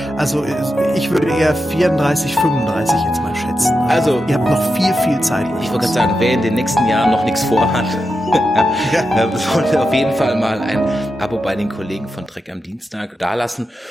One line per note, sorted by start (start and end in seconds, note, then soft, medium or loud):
0.00 1.26 C#2 soft
0.00 0.18 C#4 soft
0.00 0.51 E5 medium
0.07 0.36 G#3 soft
0.26 0.54 C#4 soft
0.44 0.72 G#2 soft
0.51 0.78 D#5 medium
0.62 0.90 C#4 soft
0.77 1.07 G#3 soft
0.77 1.17 C#5 medium
0.98 1.24 C#4 soft
1.14 1.31 G#2 soft
1.14 1.29 A4 medium
1.28 2.87 E2 soft
1.28 1.82 B4 medium
1.48 1.77 C#4 soft
1.66 1.95 G#3 soft
1.81 2.12 C#4 soft
1.81 2.36 C#5 medium
2.01 2.30 E3 soft
2.20 2.49 C#4 soft
2.37 2.67 G#3 soft
2.37 2.91 A5 medium
2.56 2.85 C#4 soft
2.75 2.92 E3 soft
2.89 4.44 E2 medium
2.89 3.69 G#5 medium
3.08 3.36 B3 soft
3.26 3.54 G#3 soft
3.43 3.71 B3 soft
3.60 3.88 B2 soft
3.65 3.93 F#5 medium
3.76 4.05 B3 soft
3.93 4.23 G#3 soft
3.93 4.46 E5 medium
4.13 4.41 B3 soft
4.31 4.48 B2 soft
4.41 5.94 G#2 medium
4.46 4.86 D#5 medium
4.66 4.93 B3 soft
4.81 5.09 G#3 soft
4.81 4.98 F#5 medium
4.97 5.27 B3 soft
4.97 5.49 E5 medium
5.17 5.44 E3 soft
5.34 5.61 B3 soft
5.51 5.78 G#3 medium
5.68 5.95 B3 soft
5.85 6.02 E3 soft
6.00 7.55 F#2 medium
6.00 6.79 A5 medium
6.20 6.47 C#4 soft
6.36 6.64 A3 soft
6.53 6.81 C#4 soft
6.71 6.99 C#3 soft
6.77 7.04 G#5 medium
6.88 7.16 C#4 soft
7.04 7.34 A3 soft
7.04 7.58 F#5 medium
7.22 7.51 C#4 soft
7.42 7.59 C#3 soft
7.57 9.10 F#2 medium
7.57 8.35 A5 medium
7.76 8.04 D#4 soft
7.93 8.21 A3 soft
8.10 8.37 D#4 soft
8.27 8.54 F#3 soft
8.32 8.60 G#5 medium
8.44 8.72 D#4 soft
8.58 8.89 A3 soft
8.58 9.12 A5 medium
8.79 9.06 D#4 soft
8.97 9.14 F#3 soft
9.11 10.17 G2 soft
9.11 9.51 G5 medium
9.31 9.59 C#4 soft
9.48 9.76 A#3 soft
9.48 9.65 E5 medium
9.63 9.94 C#4 soft
9.63 9.78 D#5 medium
9.76 9.91 G5 medium
9.84 10.13 G3 soft
9.92 10.06 E5 medium
10.03 10.21 C#4 soft
10.03 10.19 C#5 medium
10.19 10.76 G#2 soft
10.19 10.74 D#5 medium
10.40 10.70 G#3 soft
10.59 10.76 C4 soft
10.59 10.76 D#4 soft
10.73 12.26 C#2 soft
10.73 12.26 G#3 soft
10.73 12.26 C#4 soft
10.73 12.26 E4 soft
10.73 11.37 D#5 medium
11.36 12.23 C#5 soft